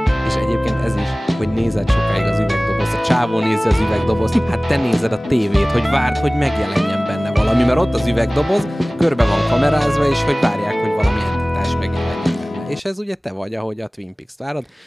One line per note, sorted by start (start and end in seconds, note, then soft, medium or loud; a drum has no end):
0.05 1.13 C2 medium
0.05 0.66 C3 medium
0.05 0.34 C3 medium
0.05 0.67 E3 medium
0.05 0.35 E3 medium
0.05 0.67 G3 medium
0.05 0.35 G3 medium
0.05 0.67 C4 medium
0.05 0.69 E4 medium
0.05 1.25 C5 medium
0.05 kick loud
0.05 closed hi-hat medium
0.38 0.64 C3 medium
0.38 0.65 E3 medium
0.67 0.94 C3 medium
0.67 0.97 E3 medium
0.67 0.95 E3 medium
0.67 0.97 G3 medium
0.67 0.97 C4 medium
0.67 0.95 E4 medium
0.67 closed hi-hat medium
0.96 1.26 C3 medium
0.96 1.26 E3 medium
0.96 1.26 G3 soft
0.96 1.27 G3 medium
0.96 1.26 C4 soft
0.96 1.27 E4 medium
1.27 1.55 C3 medium
1.27 1.57 E3 medium
1.27 1.56 E3 medium
1.27 1.57 G3 medium
1.27 1.56 C4 medium
1.27 1.56 E4 medium
1.27 snare medium
1.27 closed hi-hat medium
1.42 1.56 F#1 medium
1.57 1.71 G1 medium
1.57 1.85 C3 medium
1.57 1.86 E3 medium
1.57 1.87 G3 soft
1.57 1.87 C4 soft
1.57 1.87 E4 soft
1.74 1.87 A1 medium
1.87 2.95 A1 medium
1.87 2.49 A2 medium
1.87 2.17 A2 medium
1.87 2.17 E3 medium
1.87 2.48 E3 medium
1.87 2.17 A3 medium
1.87 2.49 B3 medium
1.87 2.48 C#4 medium
1.87 2.50 E4 medium
1.87 2.17 C#5 loud
1.87 kick loud
1.87 closed hi-hat medium
2.19 2.46 A2 medium
2.19 2.47 E3 medium
2.19 2.49 E5 medium
2.48 2.76 A2 medium
2.48 2.79 E3 medium
2.48 2.77 E3 medium
2.48 2.79 B3 medium
2.48 2.78 C#4 medium
2.48 2.78 E4 medium
2.48 2.81 C#5 medium
2.48 closed hi-hat medium
2.79 3.08 A2 medium
2.79 3.08 E3 medium
2.79 3.09 A3 medium
2.79 3.10 B3 soft
2.79 3.10 C#4 soft
2.79 3.10 E4 soft
2.79 3.43 B4 medium
3.10 3.38 A2 medium
3.10 3.40 E3 medium
3.10 3.38 E3 medium
3.10 3.41 B3 medium
3.10 3.40 C#4 medium
3.10 3.39 E4 medium
3.10 snare medium
3.10 closed hi-hat medium
3.41 3.68 A2 medium
3.41 3.69 E3 medium
3.41 3.70 B3 soft
3.41 3.71 C#4 soft
3.41 3.70 E4 soft
3.41 3.70 A4 medium
3.70 4.78 E1 medium
3.70 4.31 E2 medium
3.70 4.00 E2 medium
3.70 4.32 B2 medium
3.70 4.00 B2 medium
3.70 4.30 E3 medium
3.70 4.01 E3 medium
3.70 4.30 G#3 medium
3.70 4.31 B3 medium
3.70 4.33 E4 medium
3.70 4.90 B4 medium
3.70 kick loud
3.70 closed hi-hat medium
4.02 4.29 E2 medium
4.02 4.29 B2 medium
4.31 4.60 E2 medium
4.31 4.60 B2 medium
4.31 4.92 E3 medium
4.31 4.92 G#3 medium
4.31 4.92 B3 medium
4.31 4.93 E4 medium
4.31 closed hi-hat medium
4.63 4.92 E2 medium
4.63 4.92 B2 medium
4.63 4.92 E3 medium
4.92 5.21 E2 medium
4.92 5.21 B2 medium
4.92 5.23 E3 medium
4.92 5.23 G#3 medium
4.92 5.24 B3 medium
4.92 5.24 E4 medium
4.92 snare medium
4.92 closed hi-hat medium
5.24 5.51 E2 medium
5.24 5.51 B2 medium
5.24 5.54 E3 soft
5.24 5.54 G#3 soft
5.24 5.55 B3 soft
5.24 5.55 E4 medium
5.54 6.61 D2 medium
5.54 6.13 D3 medium
5.54 5.83 D3 medium
5.54 6.14 A3 medium
5.54 5.83 A3 loud
5.54 6.14 D4 medium
5.54 5.83 D4 medium
5.54 6.16 E4 medium
5.54 5.85 D5 medium
5.54 kick loud
5.54 closed hi-hat medium
5.85 6.12 D3 medium
5.85 6.12 A3 medium
5.85 6.52 F#5 loud
6.14 6.45 D3 medium
6.14 6.43 D3 medium
6.14 6.46 A3 medium
6.14 6.43 A3 medium
6.14 6.46 D4 medium
6.14 6.44 E4 medium
6.14 closed hi-hat medium
6.45 6.74 D3 medium
6.45 6.74 A3 medium
6.45 6.75 A3 soft
6.45 6.75 D4 soft
6.45 6.75 D4 medium
6.45 6.76 E4 soft
6.52 6.75 E5 loud
6.75 7.06 D3 medium
6.75 7.03 D3 medium
6.75 7.06 A3 medium
6.75 7.04 A3 medium
6.75 7.06 D4 medium
6.75 7.05 E4 medium
6.75 7.34 E5 medium
6.75 snare medium
6.75 closed hi-hat medium
7.06 7.34 D3 medium
7.06 7.34 A3 medium
7.06 7.37 A3 soft
7.06 7.37 D4 soft
7.06 7.36 E4 soft
7.36 8.43 C2 medium
7.36 7.98 C3 medium
7.36 7.66 C3 medium
7.36 7.97 E3 medium
7.36 7.66 E3 medium
7.36 7.97 G3 medium
7.36 7.66 G3 medium
7.36 7.98 C4 medium
7.36 7.98 E4 medium
7.36 8.54 E5 medium
7.36 kick loud
7.36 closed hi-hat medium
7.69 7.96 C3 medium
7.69 7.96 E3 medium
7.97 8.26 C3 medium
7.97 8.29 E3 medium
7.97 8.26 E3 medium
7.97 8.29 G3 medium
7.97 8.28 C4 medium
7.97 8.27 E4 medium
7.97 closed hi-hat medium
8.28 8.58 C3 medium
8.28 8.58 E3 medium
8.28 8.58 G3 soft
8.28 8.58 G3 loud
8.28 8.58 C4 medium
8.28 8.59 E4 medium
8.58 8.87 C3 medium
8.58 8.89 E3 medium
8.58 8.87 E3 medium
8.58 8.89 G3 medium
8.58 8.88 C4 medium
8.58 8.87 E4 medium
8.58 high tom medium
8.80 snare medium
8.88 9.18 C3 medium
8.88 9.18 E3 medium
8.88 9.19 G3 soft
8.88 9.19 C4 soft
8.88 9.19 E4 soft
9.01 snare medium
9.19 10.26 A1 medium
9.19 9.80 A2 medium
9.19 9.50 A2 medium
9.19 9.80 E3 medium
9.19 9.50 E3 medium
9.19 9.80 B3 medium
9.19 9.80 C#4 medium
9.19 9.81 E4 medium
9.19 9.49 C#5 medium
9.19 kick loud
9.19 crash loud
9.23 9.50 A3 medium
9.50 9.79 A2 medium
9.50 9.79 E3 medium
9.50 9.80 E5 loud
9.80 10.09 A2 medium
9.80 10.11 E3 medium
9.80 10.09 E3 medium
9.80 10.11 B3 medium
9.80 10.11 C#4 medium
9.80 10.09 E4 medium
9.80 10.12 C#5 medium
9.80 closed hi-hat medium
10.10 10.40 A2 medium
10.10 10.40 E3 medium
10.10 10.40 A3 medium
10.10 10.40 B3 soft
10.10 10.41 C#4 soft
10.10 10.41 E4 soft
10.10 10.74 B4 medium
10.41 10.69 A2 medium
10.41 11.02 E3 medium
10.41 10.70 E3 medium
10.41 11.02 B3 medium
10.41 11.02 C#4 medium
10.41 11.03 E4 medium
10.41 snare medium
10.41 closed hi-hat medium
10.70 11.00 A2 medium
10.70 11.00 E3 medium
10.70 11.03 A4 medium
11.00 12.10 E1 loud
11.00 11.63 E2 medium
11.00 11.32 E2 medium
11.00 11.63 B2 medium
11.00 11.62 E3 medium
11.00 11.62 G#3 medium
11.00 11.63 B3 medium
11.00 11.64 E4 medium
11.00 12.19 B4 medium
11.00 kick loud
11.00 closed hi-hat medium
11.04 11.32 B2 medium
11.04 11.32 E3 medium
11.34 11.61 E2 medium
11.34 11.61 B2 medium
11.62 11.91 E2 medium
11.62 11.92 B2 medium
11.62 11.93 E3 medium
11.62 11.93 G#3 medium
11.62 11.92 B3 medium
11.62 11.91 E4 medium
11.62 closed hi-hat medium
11.93 12.23 E2 medium
11.93 12.23 B2 medium
11.93 12.21 E3 soft
11.93 12.24 E3 medium
11.93 12.22 G#3 soft
11.93 12.22 B3 soft
11.93 12.23 E4 medium
12.22 12.53 E2 medium
12.22 12.79 E3 medium
12.22 12.79 G#3 medium
12.22 12.79 B3 medium
12.22 12.79 E4 medium
12.22 snare medium
12.22 closed hi-hat medium
12.26 12.53 B2 medium
12.54 12.79 E2 medium
12.54 12.79 B2 medium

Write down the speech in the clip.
és egyébként ez is hogy nézed sokáig az üvegdobozt, a csávó nézi az üvegdobozt, hát te nézed a tévét, hogy várd, hogy megjelenjen benne valami, mert ott az üvegdoboz, körbe van kamerázva, és hogy várják, hogy valami entitás megjelenjen benne. És ez ugye te vagy, ahogy a Twin Peaks várod.